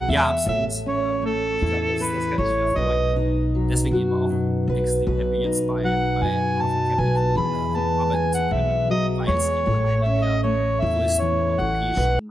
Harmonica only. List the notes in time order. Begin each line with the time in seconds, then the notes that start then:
Already playing: F#5
0.10 E5
0.48 E5
0.88 C#5
1.25 A4
2.02 B4
2.38 C#5
2.77 D#5
5.85 F#5
6.22 G#5
6.61 A5
7.00 G#5
7.17 A5
7.37 B5
7.76 A5
8.15 G#5
8.34 F#5
8.52 E5
8.91 D#5
9.27 C#5
10.03 E5
10.23 D#5
10.43 C#5
10.80 E5
11.20 C#5
11.59 F#5